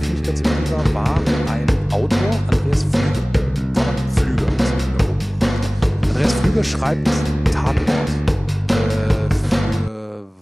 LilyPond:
<<
  \new Staff \with { instrumentName = "Picked electric bass" } { \clef bass \time 4/4 \key c \dorian \tempo 4 = 146 d,8 d,8 d,8 d,8 d,8 d,8 d,8 d,8 | g,,8 g,,8 g,,4 g,,8 g,,8 g,,8 b,,8 | c,8 c,8 c,8 c,8 c,8 c,8 c,8 c,8 | g,,8 g,,8 g,,4 g,,8 g,,8 c,8 d,8 |
d,8 d,8 d,8 d,8 d,8 d,8 d,8 d,8 | g,,8 g,,8 g,,4 g,,8 g,,8 g,,8 g,,8 | }
  \new DrumStaff \with { instrumentName = "Drums" } \drummode { \time 4/4 hh8 hh8 <hh sn>8 hh16 sn16 <hh bd>8 <hh bd>16 <bd sn>16 <hh sn>8 hh8 | <hh bd>8 hh8 <hh sn>8 hh8 <hh bd>8 <hh bd>8 <hh sn>8 hh8 | <hh bd>8 hh8 <hh sn>8 hh8 <hh bd>8 <hh bd>16 <bd sn>16 <hh sn>8 hh8 | <hh bd>8 hh8 <hh sn>8 hh8 <hh bd>8 <hh bd>16 sn16 <hh sn>8 <hh bd>8 |
hh8 hh8 <hh sn>8 hh8 <hh bd>8 <hh bd>16 <bd sn>16 <hh sn>8 hh8 | <hh bd>8 hh8 <hh sn>8 hh8 <hh bd>8 <hh bd>16 sn16 <hh sn>8 hh8 | }
>>